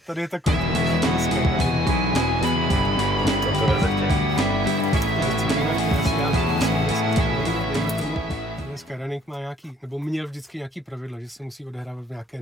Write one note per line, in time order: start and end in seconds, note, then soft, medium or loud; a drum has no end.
0.46 0.73 E1 medium
0.46 0.75 E2 medium
0.46 0.89 E2 medium
0.46 0.89 B2 loud
0.46 0.77 B2 loud
0.46 0.78 E3 loud
0.46 0.63 F#3 loud
0.46 0.62 G#3 medium
0.46 0.62 B3 loud
0.46 0.61 E4 loud
0.46 0.75 G#4 medium
0.46 1.05 E5 loud
0.46 kick loud
0.46 open hi-hat medium
0.62 0.74 F#3 medium
0.62 0.74 G#3 medium
0.62 0.77 B3 medium
0.62 0.77 E4 medium
0.74 1.01 E1 loud
0.74 1.03 E2 medium
0.74 1.03 F#3 medium
0.74 1.03 G#3 medium
0.74 1.05 B3 medium
0.74 1.03 F#4 medium
0.74 open hi-hat medium
0.78 0.92 B2 medium
0.78 0.90 E3 medium
0.78 1.05 E4 medium
0.91 1.05 B2 medium
0.91 1.07 E3 medium
1.02 1.30 E1 medium
1.02 1.44 E2 loud
1.02 1.58 E2 medium
1.02 1.45 B2 medium
1.02 1.47 B2 loud
1.02 1.19 F#3 loud
1.02 1.18 G#3 loud
1.02 1.18 B3 loud
1.02 1.63 E4 medium
1.02 1.17 E4 loud
1.02 snare loud
1.02 open hi-hat medium
1.06 1.45 E3 loud
1.06 1.61 F#5 medium
1.17 1.31 F#3 medium
1.17 1.32 G#3 medium
1.17 1.32 B3 medium
1.17 1.33 E4 medium
1.30 1.58 E1 medium
1.30 1.58 E2 medium
1.30 1.59 B2 medium
1.30 1.60 E3 medium
1.30 1.59 G#4 medium
1.30 muted clean electric guitar stroke soft
1.30 open hi-hat medium
1.45 1.60 B2 medium
1.45 1.62 E3 medium
1.45 1.85 F#3 medium
1.45 1.87 G#3 medium
1.45 1.88 B3 medium
1.45 1.89 E4 medium
1.45 kick loud
1.59 1.85 E1 medium
1.59 1.86 E2 medium
1.59 1.76 B2 medium
1.59 1.74 E3 medium
1.59 1.87 F#4 medium
1.59 2.46 G#5 loud
1.59 kick medium
1.59 open hi-hat medium
1.74 1.88 B2 medium
1.74 1.89 E3 medium
1.87 2.13 B1 loud
1.87 2.14 E2 medium
1.87 2.03 B2 medium
1.87 2.01 E3 medium
1.87 2.14 F#3 medium
1.87 2.14 G#3 medium
1.87 2.15 B3 medium
1.87 2.16 E4 medium
1.87 2.14 G#4 medium
1.87 kick medium
1.87 open hi-hat medium
2.02 2.16 B2 medium
2.02 2.18 E3 medium
2.13 2.41 E1 medium
2.13 2.56 E2 loud
2.13 2.41 E2 loud
2.13 2.56 B2 medium
2.13 2.43 B2 loud
2.13 2.30 F#3 medium
2.13 2.30 G#3 medium
2.13 2.30 B3 loud
2.13 2.29 E4 loud
2.13 2.41 G#4 medium
2.13 snare loud
2.13 open hi-hat medium
2.18 2.44 E3 loud
2.29 2.41 F#3 medium
2.29 2.42 G#3 medium
2.29 2.44 B3 medium
2.29 2.45 E4 medium
2.41 2.68 E2 loud
2.41 2.68 E2 medium
2.41 2.58 B2 medium
2.41 2.56 E3 medium
2.41 2.59 F#3 medium
2.41 2.58 G#3 medium
2.41 2.58 B3 medium
2.41 2.70 G#4 medium
2.41 3.28 B5 loud
2.41 open hi-hat medium
2.45 2.57 E4 medium
2.56 2.70 B2 medium
2.56 2.72 E3 medium
2.56 2.70 G#3 medium
2.56 2.73 B3 medium
2.56 2.73 E4 medium
2.61 2.71 F#3 medium
2.69 2.96 G1 medium
2.69 2.97 G2 medium
2.69 3.12 G2 medium
2.69 2.98 D3 loud
2.69 3.13 D3 medium
2.69 2.88 E3 loud
2.69 2.99 G3 loud
2.69 2.87 G3 loud
2.69 2.98 G4 medium
2.69 kick loud
2.69 open hi-hat medium
2.74 2.86 B3 loud
2.74 2.85 E4 loud
2.85 2.99 E3 medium
2.85 2.99 G3 medium
2.85 3.01 B3 medium
2.85 3.02 E4 medium
2.97 3.24 G1 medium
2.97 3.26 G2 medium
2.97 3.14 D3 medium
2.97 3.26 E3 medium
2.97 3.26 G3 medium
2.97 3.12 G3 medium
2.97 3.26 F#4 medium
2.97 open hi-hat medium
3.01 3.28 B3 medium
3.01 3.28 E4 medium
3.13 3.27 D3 medium
3.13 3.28 G3 medium
3.25 3.52 G1 medium
3.25 3.68 G2 loud
3.25 3.81 G2 medium
3.25 3.68 D3 loud
3.25 3.70 D3 medium
3.25 3.42 E3 medium
3.25 3.40 G3 loud
3.25 3.41 B3 loud
3.25 3.84 E4 medium
3.25 3.39 E4 loud
3.25 snare loud
3.25 open hi-hat medium
3.29 3.68 G3 loud
3.29 3.67 B5 medium
3.39 3.53 E3 medium
3.39 3.52 G3 medium
3.39 3.53 B3 medium
3.39 3.54 E4 medium
3.53 3.80 G1 medium
3.53 3.79 G2 medium
3.53 3.80 D3 medium
3.53 3.80 G3 loud
3.53 3.81 G4 medium
3.53 muted clean electric guitar stroke medium
3.53 open hi-hat medium
3.67 4.07 E3 medium
3.67 4.07 G3 medium
3.67 3.83 G3 medium
3.67 4.09 B3 medium
3.67 4.09 E4 medium
3.67 3.83 G5 medium
3.67 kick medium
3.71 3.83 D3 medium
3.81 4.09 G1 loud
3.81 4.08 G2 medium
3.81 3.97 D3 medium
3.81 3.95 G3 medium
3.81 4.09 F#4 medium
3.81 kick loud
3.81 open hi-hat medium
3.86 4.41 F#5 loud
3.96 4.10 D3 medium
3.96 4.11 G3 medium
4.07 4.37 D2 medium
4.07 4.36 G2 medium
4.07 4.25 D3 medium
4.07 4.36 E3 medium
4.07 4.35 G3 medium
4.07 4.37 B3 medium
4.07 4.37 E4 medium
4.07 4.37 G4 medium
4.07 kick medium
4.07 open hi-hat medium
4.12 4.23 G3 medium
4.24 4.37 D3 medium
4.24 4.38 G3 medium
4.34 4.78 G2 medium
4.34 4.65 G2 loud
4.34 4.79 D3 medium
4.34 4.66 D3 loud
4.34 4.52 E3 loud
4.34 4.51 G3 loud
4.34 4.51 B3 loud
4.34 4.50 E4 loud
4.34 4.65 G4 medium
4.34 open hi-hat medium
4.39 4.65 G1 medium
4.39 4.68 G3 loud
4.39 4.78 E5 medium
4.39 snare loud
4.50 4.63 E3 medium
4.50 4.63 G3 medium
4.50 4.65 B3 medium
4.50 4.66 E4 medium
4.63 4.92 G2 medium
4.63 4.93 G2 medium
4.63 4.80 E3 medium
4.63 4.79 G3 medium
4.63 4.80 B3 medium
4.63 4.78 E4 medium
4.63 4.93 G4 medium
4.63 open hi-hat medium
4.67 4.81 D3 medium
4.67 4.78 G3 medium
4.78 4.93 D3 medium
4.78 4.92 E3 medium
4.78 4.92 G3 medium
4.78 4.93 B3 medium
4.78 4.94 E4 medium
4.91 5.19 A1 medium
4.91 5.47 A2 medium
4.91 5.21 A2 medium
4.91 5.20 E3 medium
4.91 5.23 E3 loud
4.91 5.07 B3 loud
4.91 5.06 C#4 loud
4.91 5.05 E4 loud
4.91 5.22 G#4 medium
4.91 kick loud
4.91 open hi-hat medium
4.96 5.24 A3 loud
4.96 5.53 E5 medium
5.05 5.21 B3 medium
5.05 5.22 C#4 medium
5.05 5.22 E4 medium
5.20 5.48 A1 loud
5.20 5.48 A2 medium
5.20 5.48 E3 medium
5.20 5.38 E3 medium
5.20 5.49 B3 medium
5.20 5.50 C#4 medium
5.20 5.50 E4 medium
5.20 5.50 F#4 medium
5.20 open hi-hat medium
5.24 5.34 A3 medium
5.35 5.50 E3 medium
5.35 5.51 A3 medium
5.48 5.75 A1 loud
5.48 5.97 A2 loud
5.48 6.04 A2 medium
5.48 5.79 E3 loud
5.48 5.93 E3 loud
5.48 5.91 A3 loud
5.48 5.63 B3 loud
5.48 5.63 C#4 loud
5.48 5.61 E4 loud
5.48 6.08 E4 medium
5.48 snare loud
5.48 open hi-hat medium
5.52 6.07 F#5 medium
5.61 5.79 B3 medium
5.61 5.79 C#4 medium
5.61 5.79 E4 medium
5.76 6.04 A1 medium
5.76 6.05 A2 medium
5.76 6.06 E3 medium
5.76 6.07 A3 medium
5.76 6.05 G#4 medium
5.76 muted clean electric guitar stroke medium
5.76 open hi-hat medium
5.90 6.06 E3 medium
5.90 6.07 A3 medium
5.90 6.34 B3 medium
5.90 6.34 C#4 medium
5.90 6.35 E4 medium
5.90 kick medium
6.04 6.33 A1 medium
6.04 6.33 A2 medium
6.04 6.21 E3 medium
6.04 6.19 A3 medium
6.04 6.34 F#4 medium
6.04 6.35 G#5 loud
6.04 kick medium
6.04 open hi-hat medium
6.19 6.34 E3 medium
6.19 6.36 A3 medium
6.33 6.61 E2 medium
6.33 6.62 A2 medium
6.33 6.61 E3 medium
6.33 6.50 E3 medium
6.33 6.48 A3 medium
6.33 6.61 B3 medium
6.33 6.62 C#4 medium
6.33 6.63 E4 medium
6.33 6.63 G#4 medium
6.33 kick medium
6.33 open hi-hat medium
6.37 6.65 A5 medium
6.48 6.63 E3 medium
6.48 6.65 A3 medium
6.60 6.89 A1 medium
6.60 7.09 A2 medium
6.60 6.89 A2 medium
6.60 6.90 E3 medium
6.60 6.91 E3 loud
6.60 6.77 B3 loud
6.60 6.76 C#4 loud
6.60 6.75 E4 loud
6.60 6.89 G#4 medium
6.60 snare loud
6.60 open hi-hat medium
6.65 6.93 A3 loud
6.65 7.22 F#5 medium
6.75 6.91 B3 medium
6.75 6.92 C#4 medium
6.75 6.92 E4 medium
6.89 7.17 A2 medium
6.89 7.16 A2 loud
6.89 7.16 E3 medium
6.89 7.06 E3 medium
6.89 7.05 B3 medium
6.89 7.04 C#4 medium
6.89 7.01 E4 medium
6.89 7.18 G#4 medium
6.89 open hi-hat medium
6.93 7.04 A3 medium
7.03 7.20 A3 medium
7.03 7.17 B3 medium
7.03 7.17 C#4 medium
7.03 7.18 E4 medium
7.07 7.19 E3 medium
7.16 7.44 A1 medium
7.16 7.59 A2 loud
7.16 7.45 A2 medium
7.16 7.44 E3 medium
7.16 7.33 B3 loud
7.16 7.32 C#4 loud
7.16 7.30 E4 loud
7.16 7.46 G#4 medium
7.16 kick loud
7.16 open hi-hat medium
7.20 7.47 E3 loud
7.20 7.48 A3 loud
7.20 8.83 E5 medium
7.31 7.44 B3 medium
7.31 7.46 C#4 medium
7.31 7.47 E4 medium
7.45 7.74 A1 medium
7.45 7.74 A2 medium
7.45 7.74 E3 medium
7.45 7.62 E3 medium
7.45 7.74 B3 medium
7.45 7.76 C#4 medium
7.45 7.76 E4 medium
7.45 7.75 F#4 medium
7.45 open hi-hat medium
7.50 7.60 A3 medium
7.61 7.75 E3 medium
7.61 7.77 A3 medium
7.74 8.02 A1 medium
7.74 8.16 A2 loud
7.74 8.28 A2 medium
7.74 8.01 E3 loud
7.74 8.18 E3 medium
7.74 8.15 A3 loud
7.74 7.89 B3 loud
7.74 7.88 C#4 loud
7.74 8.02 E4 medium
7.74 7.87 E4 loud
7.74 snare loud
7.74 open hi-hat medium
7.88 8.01 B3 medium
7.88 8.02 C#4 medium
7.88 8.02 E4 medium
8.01 8.29 A1 medium
8.01 8.30 A2 medium
8.01 8.31 E3 medium
8.01 8.32 A3 medium
8.01 8.30 G#4 medium
8.01 muted clean electric guitar stroke soft
8.01 open hi-hat medium
8.16 8.29 E3 medium
8.16 8.31 A3 medium
8.16 8.58 B3 medium
8.16 8.58 C#4 medium
8.16 8.60 E4 medium
8.16 kick medium
8.29 8.57 A1 medium
8.29 8.57 A2 medium
8.29 8.45 E3 medium
8.29 8.42 A3 medium
8.29 8.59 F#4 medium
8.29 kick loud
8.29 open hi-hat medium
8.44 8.59 E3 medium
8.44 8.60 A3 medium
8.57 8.85 E2 medium
8.57 8.85 A2 medium
8.57 8.86 E3 medium
8.57 8.74 E3 medium
8.57 8.72 A3 medium
8.57 8.86 B3 medium
8.57 8.87 C#4 medium
8.57 8.87 E4 medium
8.57 8.85 G#4 medium
8.57 kick medium
8.57 open hi-hat medium
8.73 8.87 E3 medium
8.73 8.88 A3 medium
8.86 9.13 A1 medium
8.86 9.28 A2 medium
8.86 9.13 A2 loud
8.86 9.14 E3 medium
8.86 9.14 E3 loud
8.86 9.16 A3 loud
8.86 9.02 B3 medium
8.86 9.01 C#4 loud
8.86 9.00 E4 loud
8.86 9.14 G#4 medium
8.86 snare loud
8.86 open hi-hat medium
9.01 9.16 B3 medium
9.01 9.16 C#4 medium
9.01 9.17 E4 medium
9.15 9.41 A2 medium
9.15 9.42 A2 loud
9.15 9.41 E3 medium
9.15 9.31 E3 medium
9.15 9.29 A3 medium
9.15 9.31 B3 medium
9.15 9.30 C#4 medium
9.15 9.28 E4 medium
9.15 9.43 G#4 medium
9.15 open hi-hat medium
9.29 9.43 E3 medium
9.29 9.42 A3 medium
9.29 9.42 C#4 medium
9.29 9.41 E4 medium